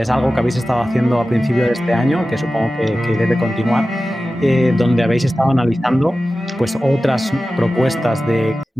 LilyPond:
\new Staff \with { instrumentName = "Cello" } { \clef bass \time 6/8 \key d \minor \tempo 4. = 85 d,8 f8 g8 a8 bes8 a8 | g8 f8 e8 d4. | \key f \major bes,8 f8 g8 a8 g8 f16 e16 | <f, f>4. r4. |
\key d \minor g8 f8 g8 a8 bes8 a8 | g8 f8 e8 d4. | }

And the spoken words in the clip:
es algo que habéis estado haciendo a principio de este año, que supongo que, que debe continuar, donde habéis estado analizando pues otras propuestas de,